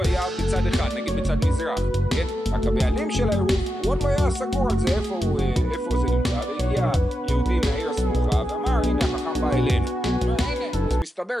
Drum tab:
CC |x---------------|----------------|----------------|----------------|
HH |xxxxxxxxxxxxxxxx|xxxxxxxxxxxxxxxx|xxxxxxxxxxxxxxxx|xxxxxxxxxxxxxxxx|
SD |----o-------o---|----o-------o---|----o-------o---|----o-----o-o---|
BD |o---o---o---o---|o---o---o---o---|o---o---o---o---|o---o---o---o---|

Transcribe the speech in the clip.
היה בצד אחד, נגיד בצד מזרח, כן? רק הבעלים של העירוב הוא עוד לא היה סגור על זה איפה, הוא, אה, איפה זה נמצא, והגיע יהודי מהעיר הסמוכה ואמר הנה החכם בא אלינו. אז אומר הנה, אז מסתבר